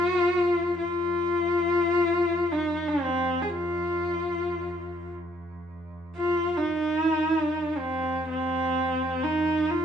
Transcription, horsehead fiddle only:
0.00 0.78 F4 medium
0.78 2.54 F4 medium
2.52 2.90 D#4 medium
2.88 3.43 C4 medium
3.42 3.51 G#4 soft
3.50 5.13 F4 medium
6.17 6.59 F4 medium
6.57 6.99 D#4 medium
6.99 7.11 E4 medium
7.11 7.23 D#4 medium
7.23 7.35 E4 medium
7.35 7.79 D#4 medium
7.78 8.29 C4 medium
8.30 9.25 C4 medium
9.24 9.72 D#4 medium
9.71 9.85 F4 medium

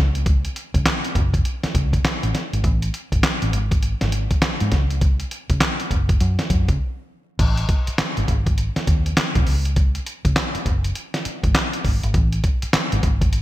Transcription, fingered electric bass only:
0.00 0.46 C#2 medium
0.75 0.84 C#2 medium
1.15 1.40 F#1 loud
1.64 muted fingered electric bass stroke soft
1.75 2.00 C#2 medium
2.05 muted fingered electric bass stroke soft
2.23 2.32 A1 medium
2.53 2.62 G#1 medium
2.64 2.89 A1 loud
3.12 3.21 G#1 medium
3.24 muted fingered electric bass stroke soft
3.42 3.51 A1 medium
3.53 3.94 G#1 loud
4.02 4.26 G#1 medium
4.61 4.70 G#2 medium
4.72 5.22 C#2 loud
5.50 5.59 C#2 medium
5.91 6.16 F#1 medium
6.21 6.36 F#2 loud
6.50 6.66 F#2 loud
6.69 6.78 C#2 medium
7.39 7.64 A1 loud
7.88 muted fingered electric bass stroke soft
7.99 muted fingered electric bass stroke soft
8.18 8.27 G#1 loud
8.28 8.69 G#1 loud
8.77 muted fingered electric bass stroke soft
8.88 9.12 D#2 medium
9.18 muted fingered electric bass stroke soft
9.36 9.45 B1 medium
9.47 9.97 C#2 medium
10.25 10.34 C#2 medium
10.55 muted fingered electric bass stroke medium
10.66 10.91 F#1 medium
11.26 muted fingered electric bass stroke soft
11.44 11.53 G#1 medium
11.85 12.00 G#1 medium
12.03 12.13 G#1 medium
12.14 12.39 A1 loud
12.63 muted fingered electric bass stroke soft
12.74 muted fingered electric bass stroke soft
12.93 13.02 G#1 loud
13.03 13.42 G#1 loud

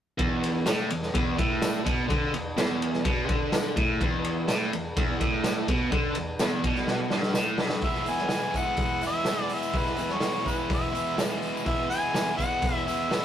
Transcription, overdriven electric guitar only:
0.18 0.66 E2 loud
0.66 0.90 A2 loud
0.90 1.10 E2 medium
1.14 1.38 E2 loud
1.38 1.84 A2 loud
1.85 2.08 B2 loud
2.08 2.32 D3 loud
2.32 2.52 E2 medium
2.57 3.04 E2 loud
3.05 3.28 B2 loud
3.28 3.76 D3 loud
3.76 4.00 A2 loud
4.00 4.48 E2 loud
4.49 4.72 A2 loud
4.73 4.92 E2 medium
4.98 5.21 E2 loud
5.20 5.68 A2 loud
5.69 5.91 B2 loud
5.92 6.15 D3 loud
6.16 6.35 E2 medium
6.40 6.63 E2 loud
6.64 7.11 B2 loud
7.13 7.36 G2 loud
7.36 7.59 A2 loud
7.60 7.83 G2 loud
7.84 8.30 E3 medium
7.84 8.09 G#3 loud
7.84 8.07 B3 medium
7.84 8.06 E4 loud
8.06 8.31 G#3 medium
8.06 8.32 B3 medium
8.06 8.33 E4 medium
8.30 9.27 E3 medium
8.30 8.57 G#3 medium
8.30 8.56 B3 medium
8.30 8.55 E4 medium
8.55 9.05 G#3 medium
8.55 9.04 B3 medium
8.55 9.02 E4 medium
9.03 9.28 G#3 medium
9.03 9.29 B3 medium
9.03 9.30 E4 medium
9.27 9.74 E3 medium
9.27 9.75 G#3 medium
9.27 9.76 B3 medium
9.27 9.77 E4 loud
9.75 10.21 E3 medium
9.75 10.00 G#3 medium
9.75 9.98 B3 loud
9.75 9.97 E4 medium
9.98 10.21 G#3 medium
9.98 10.22 B3 medium
9.98 10.23 E4 medium
10.21 11.16 E3 medium
10.21 10.47 G#3 medium
10.21 10.46 B3 medium
10.21 10.44 E4 loud
10.44 10.94 G#3 medium
10.44 10.93 B3 medium
10.44 10.92 E4 medium
10.92 11.17 G#3 medium
10.92 11.17 B3 medium
10.92 11.18 E4 medium
11.16 11.65 E3 medium
11.16 11.65 G#3 medium
11.16 11.66 B3 loud
11.16 11.67 E4 medium
11.65 12.13 E3 medium
11.65 11.92 G#3 medium
11.65 11.91 B3 medium
11.65 11.89 E4 medium
11.90 12.14 G#3 medium
11.90 12.15 B3 medium
11.90 12.16 E4 medium
12.13 13.10 E3 medium
12.13 12.40 G#3 medium
12.13 12.39 B3 medium
12.13 12.36 E4 loud
12.37 12.89 G#3 medium
12.37 12.88 B3 medium
12.37 12.87 E4 medium
12.87 13.11 G#3 medium
12.87 13.12 B3 medium
12.87 13.13 E4 medium
13.10 13.24 E3 medium
13.10 13.24 G#3 medium
13.10 13.24 B3 medium
13.10 13.24 E4 loud

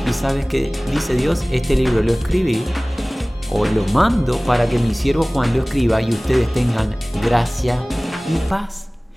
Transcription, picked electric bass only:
0.07 0.19 F3 medium
0.20 0.29 F3 medium
0.42 0.73 C4 medium
0.74 1.08 F3 medium
1.09 1.18 F3 medium
1.19 1.40 G#3 loud
1.41 1.75 F3 medium
1.77 1.85 F3 medium
1.86 1.94 F3 medium
1.99 2.02 F3 loud
2.08 2.16 G#3 medium
2.31 2.65 G#3 medium
2.66 2.70 F3 medium
2.98 3.06 G#3 medium
3.20 3.25 A#3 medium
3.56 3.59 F3 medium
3.65 3.77 F3 medium
3.78 3.87 F3 medium
4.00 4.31 C4 medium
4.32 4.66 F3 medium
4.67 4.76 F3 medium
4.77 4.98 G#3 loud
4.99 5.33 F3 medium
5.35 5.43 F3 medium
5.44 5.52 F3 medium
5.57 5.61 F3 loud
5.67 5.75 G#3 medium
5.89 6.23 G#3 medium
6.24 6.28 F3 medium
6.56 6.64 G#3 medium
6.79 6.83 A#3 medium
7.14 7.17 F3 medium
7.24 7.35 F3 medium
7.36 7.45 F3 medium
7.59 7.90 C4 medium
7.90 8.02 F3 medium
8.03 8.12 F3 medium
8.13 8.21 F3 loud
8.26 8.34 A#3 medium
8.35 8.47 A#3 medium

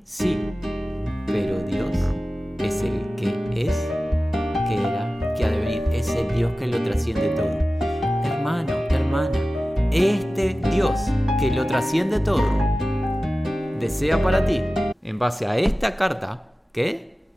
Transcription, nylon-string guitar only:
0.19 1.04 F3 soft
0.19 0.47 G#3 soft
0.19 0.48 D#4 soft
0.19 0.48 G4 medium
0.62 1.06 G#3 soft
0.62 1.06 D#4 soft
0.62 1.06 G4 soft
1.06 1.91 C3 soft
1.28 1.68 G#3 soft
1.28 1.68 D#4 soft
1.28 1.68 G4 medium
1.71 2.55 C4 soft
1.71 2.55 D#4 soft
1.71 2.56 G#4 medium
1.92 2.78 F3 soft
2.59 3.21 G#3 medium
2.59 3.21 D4 medium
2.59 3.21 G4 medium
2.80 3.65 A#2 medium
3.24 3.52 G#3 medium
3.24 3.53 D4 soft
3.24 3.53 G4 medium
3.69 4.53 D#3 soft
3.69 4.11 A#3 soft
3.69 4.11 D4 soft
3.69 4.12 G4 soft
4.33 4.73 A#3 medium
4.33 4.73 D4 medium
4.33 4.73 G4 medium
4.55 5.40 A#2 soft
4.77 5.38 A#3 medium
4.77 5.38 D4 soft
4.77 5.38 G4 medium
5.41 6.26 D#3 soft
5.41 6.03 A#3 medium
5.41 6.03 D4 soft
5.41 6.04 G4 medium
6.07 6.68 A#3 medium
6.07 6.69 G4 medium
6.29 7.13 A#2 soft
6.72 7.00 A#3 medium
6.72 7.00 D4 medium
6.72 7.00 G4 medium
7.15 8.00 D#3 soft
7.15 7.59 C#4 medium
7.15 7.59 F4 soft
7.15 7.59 G4 medium
7.81 8.21 C#4 medium
7.81 8.21 F4 medium
7.81 8.21 G4 medium
8.03 8.87 A#2 medium
8.24 8.64 C#4 soft
8.24 8.64 F4 soft
8.24 8.64 G4 medium
8.68 8.86 C#4 soft
8.68 8.86 F4 medium
8.68 8.86 G4 medium
8.90 9.74 D#3 soft
8.90 9.17 C#4 medium
8.90 9.17 F4 soft
8.90 9.18 G4 soft
9.33 9.94 C#4 soft
9.33 9.95 F4 medium
9.33 9.95 G4 medium
9.77 10.61 A#2 soft
9.99 10.60 C#4 soft
9.99 10.60 F4 medium
9.99 10.60 G4 medium
10.64 11.48 G#3 medium
10.64 10.91 C4 soft
10.64 10.91 D4 soft
10.64 10.92 G4 medium
11.07 11.68 C4 soft
11.07 11.69 D4 soft
11.50 12.34 D#3 medium
11.72 12.33 C4 medium
11.72 12.33 D4 medium
11.72 12.34 G4 medium
12.36 13.21 G#3 soft
12.36 12.64 C4 soft
12.36 12.64 D4 soft
12.36 12.65 G4 medium
12.80 13.23 C4 soft
12.80 13.23 D4 medium
12.80 13.23 G4 medium
13.23 14.08 D#3 medium
13.45 14.06 C4 medium
13.45 14.07 D4 soft
13.45 14.07 G4 medium
14.10 14.93 F3 soft
14.10 14.72 G#3 medium
14.10 14.72 D#4 soft
14.10 14.73 G4 medium
14.76 14.93 G#3 medium
14.76 14.93 D#4 medium
14.76 14.93 G4 medium

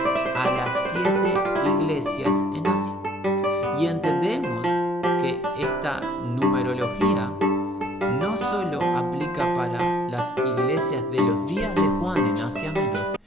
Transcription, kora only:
0.00 1.60 C3 medium
0.00 1.42 E4 medium
0.00 0.25 C5 medium
0.00 0.15 E5 medium
0.05 0.45 D5 medium
0.15 0.35 E5 medium
0.25 0.55 C5 medium
0.35 1.38 E5 medium
0.45 1.01 C4 medium
0.45 0.75 D5 medium
0.56 0.85 C5 medium
0.66 0.91 B4 medium
0.75 1.86 D5 medium
0.85 1.21 C5 medium
0.95 1.15 B4 medium
1.05 1.70 G3 medium
1.05 1.24 A4 medium
1.15 2.38 B4 medium
1.25 2.57 A4 medium
1.35 2.76 G4 medium
1.45 2.96 F4 medium
1.55 3.12 E4 medium
1.65 2.24 G2 medium
2.06 3.16 D5 medium
2.25 2.64 G2 medium
2.65 4.09 G2 medium
2.65 3.04 A4 medium
3.04 4.36 A4 medium
3.24 4.09 G3 medium
3.44 4.54 D5 medium
3.63 4.49 B3 medium
4.03 4.63 F3 medium
4.43 5.62 C5 medium
4.64 5.02 F3 medium
5.03 5.28 F3 medium
5.03 6.45 G4 medium
5.44 7.12 D4 soft
5.62 6.47 C3 medium
5.62 6.85 B4 medium
6.02 7.59 E4 medium
6.42 7.00 G2 medium
6.81 7.92 D5 medium
7.01 7.40 G2 medium
7.41 8.85 G2 medium
7.41 7.81 A4 medium
7.81 9.13 A4 medium
8.01 8.85 G3 medium
8.01 9.01 F5 soft
8.21 9.32 D5 medium
8.41 9.27 B3 medium
8.81 9.39 F3 medium
9.21 10.39 C5 medium
9.40 9.78 F3 medium
9.79 10.04 F3 medium
10.18 11.86 D4 medium
10.37 11.23 C3 medium
10.57 11.98 G4 medium
10.77 12.34 E4 medium
11.18 11.75 G2 medium
11.57 12.16 C5 medium
11.76 12.15 G2 medium
12.16 13.16 G2 medium
12.16 13.00 C5 medium
12.55 13.16 E5 medium
12.75 13.16 G3 medium
12.94 13.16 B4 medium

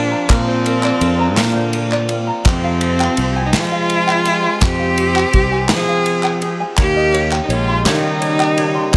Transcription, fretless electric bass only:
0.00 0.13 A#2 loud
0.29 0.91 A#2 loud
1.01 1.37 F2 loud
1.37 2.29 A#2 loud
2.45 3.07 F2 loud
3.18 3.55 C2 loud
3.54 4.46 F3 loud
4.62 5.23 F2 loud
5.33 5.71 C2 medium
5.69 6.62 F3 loud
6.78 7.39 D#2 loud
7.48 7.87 A#1 medium
7.85 8.78 D#3 loud

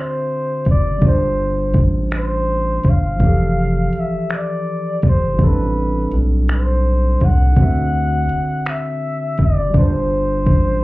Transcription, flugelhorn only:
0.00 0.68 C5 medium
0.70 1.08 D5 medium
1.06 1.86 C5 medium
2.17 2.91 C5 medium
2.90 4.01 F5 medium
4.00 4.37 E5 medium
4.35 5.05 D5 medium
5.08 5.46 C5 medium
5.44 6.23 B4 medium
6.54 7.26 C5 medium
7.25 8.71 F#5 loud
8.70 9.44 E5 medium
9.43 9.77 D5 medium
9.78 10.84 C5 medium

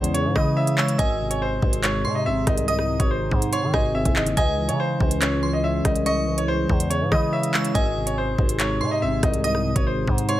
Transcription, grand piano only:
0.00 0.12 C5 medium
0.14 0.32 C#5 medium
0.35 0.53 D#5 medium
0.57 0.74 E5 medium
0.78 0.96 C#5 medium
0.98 1.29 D#5 loud
1.30 1.39 C#5 medium
1.42 1.81 C5 medium
1.83 2.13 C#5 loud
2.15 2.24 D#5 medium
2.26 2.44 E5 medium
2.47 2.65 D#5 medium
2.68 2.98 D#5 loud
2.99 3.08 C#5 medium
3.11 3.50 C5 medium
3.53 3.70 C#5 medium
3.74 3.91 D#5 medium
3.95 4.13 E5 medium
4.16 4.34 D#5 medium
4.37 4.67 D#5 loud
4.69 4.78 C#5 medium
4.80 5.19 C5 medium
5.22 5.52 C#5 medium
5.53 5.62 D#5 medium
5.64 5.82 E5 medium
5.85 6.03 D#5 medium
6.06 6.36 D#5 loud
6.38 6.47 C#5 medium
6.48 6.88 C5 medium
6.90 7.08 C#5 medium
7.12 7.29 D#5 medium
7.33 7.51 E5 medium
7.54 7.72 C#5 medium
7.74 8.05 D#5 loud
8.07 8.16 C#5 medium
8.18 8.57 C5 medium
8.59 8.89 C#5 medium
8.91 9.00 D#5 medium
9.02 9.20 E5 medium
9.23 9.41 D#5 medium
9.44 9.74 D#5 loud
9.76 9.85 C#5 medium
9.87 10.26 C5 medium
10.29 10.39 C#5 medium

